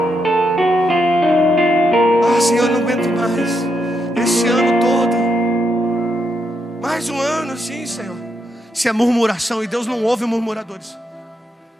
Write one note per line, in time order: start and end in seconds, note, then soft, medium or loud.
0.00 1.91 F2 medium
0.00 0.23 A#4 medium
0.25 0.56 A4 medium
0.58 0.90 F#4 medium
0.89 2.98 F3 medium
0.89 1.56 F4 medium
1.22 1.91 D#4 medium
1.58 1.91 F4 medium
1.91 4.15 A#2 medium
1.91 4.17 A#4 medium
2.27 2.61 C#4 soft
2.62 3.37 C#4 soft
2.98 4.11 F3 medium
3.38 4.12 C#4 soft
4.16 8.38 A#2 medium
4.26 8.48 F3 medium
4.36 8.58 A#3 medium
4.47 8.69 C#4 medium
4.58 8.76 F4 medium